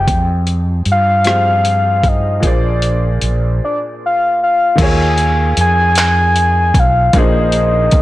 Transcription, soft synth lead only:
0, 0, Header, 1, 2, 480
1, 0, Start_track
1, 0, Tempo, 784314
1, 47, Time_signature, 6, 3, 24, 8
1, 4905, End_track
2, 0, Start_track
2, 0, Title_t, "Soft synth lead"
2, 0, Program_c, 0, 80
2, 0, Note_on_c, 0, 79, 94
2, 300, Note_off_c, 0, 79, 0
2, 560, Note_on_c, 0, 77, 114
2, 1275, Note_on_c, 0, 75, 94
2, 1284, Note_off_c, 0, 77, 0
2, 1508, Note_on_c, 0, 74, 86
2, 1517, Note_off_c, 0, 75, 0
2, 2218, Note_off_c, 0, 74, 0
2, 2230, Note_on_c, 0, 74, 83
2, 2316, Note_off_c, 0, 74, 0
2, 2484, Note_on_c, 0, 77, 96
2, 2690, Note_off_c, 0, 77, 0
2, 2713, Note_on_c, 0, 77, 99
2, 2924, Note_off_c, 0, 77, 0
2, 2949, Note_on_c, 0, 80, 116
2, 3394, Note_off_c, 0, 80, 0
2, 3432, Note_on_c, 0, 80, 127
2, 4157, Note_on_c, 0, 77, 107
2, 4166, Note_off_c, 0, 80, 0
2, 4393, Note_on_c, 0, 75, 115
2, 4403, Note_off_c, 0, 77, 0
2, 4905, Note_off_c, 0, 75, 0
2, 4905, End_track
0, 0, End_of_file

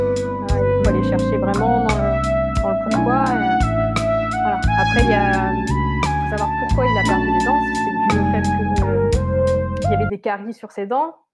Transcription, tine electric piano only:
0, 0, Header, 1, 2, 480
1, 0, Start_track
1, 0, Tempo, 689655
1, 592, Time_signature, 6, 3, 24, 8
1, 7030, End_track
2, 0, Start_track
2, 0, Title_t, "Tine electric piano"
2, 0, Program_c, 0, 4
2, 0, Control_c, 0, 64, 127
2, 0, Note_on_c, 0, 55, 57
2, 0, Note_on_c, 0, 59, 53
2, 0, Note_on_c, 0, 60, 47
2, 0, Note_on_c, 0, 64, 63
2, 546, Note_off_c, 0, 55, 0
2, 556, Note_on_c, 0, 55, 60
2, 558, Note_off_c, 0, 59, 0
2, 570, Note_off_c, 0, 60, 0
2, 580, Note_on_c, 0, 57, 54
2, 582, Note_off_c, 0, 64, 0
2, 605, Note_on_c, 0, 60, 47
2, 629, Note_on_c, 0, 62, 65
2, 1986, Note_off_c, 0, 55, 0
2, 1990, Note_off_c, 0, 57, 0
2, 1998, Note_on_c, 0, 57, 57
2, 2010, Note_off_c, 0, 60, 0
2, 2022, Note_on_c, 0, 61, 48
2, 2023, Note_off_c, 0, 62, 0
2, 2040, Control_c, 0, 64, 0
2, 2046, Note_on_c, 0, 62, 53
2, 2071, Note_on_c, 0, 64, 64
2, 2155, Control_c, 0, 64, 127
2, 3427, Note_off_c, 0, 57, 0
2, 3438, Note_on_c, 0, 57, 58
2, 3439, Note_off_c, 0, 61, 0
2, 3451, Note_off_c, 0, 62, 0
2, 3460, Note_on_c, 0, 61, 46
2, 3463, Note_off_c, 0, 64, 0
2, 3485, Note_on_c, 0, 62, 47
2, 3511, Note_on_c, 0, 66, 65
2, 4867, Note_off_c, 0, 57, 0
2, 4878, Note_off_c, 0, 61, 0
2, 4890, Note_off_c, 0, 62, 0
2, 4898, Note_on_c, 0, 57, 52
2, 4903, Note_off_c, 0, 66, 0
2, 4910, Note_on_c, 0, 61, 52
2, 4922, Note_on_c, 0, 62, 52
2, 4936, Note_on_c, 0, 66, 63
2, 5605, Note_on_c, 0, 55, 43
2, 5625, Note_off_c, 0, 57, 0
2, 5626, Note_on_c, 0, 58, 49
2, 5631, Note_off_c, 0, 61, 0
2, 5637, Note_off_c, 0, 62, 0
2, 5642, Control_c, 0, 64, 0
2, 5644, Note_off_c, 0, 66, 0
2, 5649, Note_on_c, 0, 56, 54
2, 5651, Note_on_c, 0, 63, 53
2, 5664, Note_off_c, 0, 55, 0
2, 5676, Note_on_c, 0, 55, 59
2, 5742, Control_c, 0, 64, 127
2, 7030, Note_off_c, 0, 55, 0
2, 7030, Note_off_c, 0, 56, 0
2, 7030, Note_off_c, 0, 58, 0
2, 7030, Note_off_c, 0, 63, 0
2, 7030, End_track
0, 0, End_of_file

